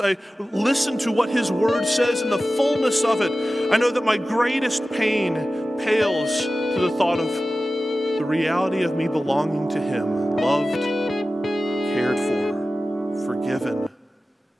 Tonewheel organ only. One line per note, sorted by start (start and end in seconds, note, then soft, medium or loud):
0.53 4.86 B3 medium
0.53 4.86 C#4 medium
0.53 4.86 D#4 medium
0.53 4.86 A4 medium
4.90 9.22 B3 medium
4.90 9.23 C#4 medium
4.90 9.23 D#4 medium
4.90 9.22 A4 medium
9.26 13.58 G#3 medium
9.26 13.58 D4 medium
9.26 13.57 E4 medium
9.26 13.58 F#4 medium
13.61 13.87 B3 medium
13.61 13.87 C#4 medium
13.61 13.87 D#4 medium
13.61 13.87 A4 medium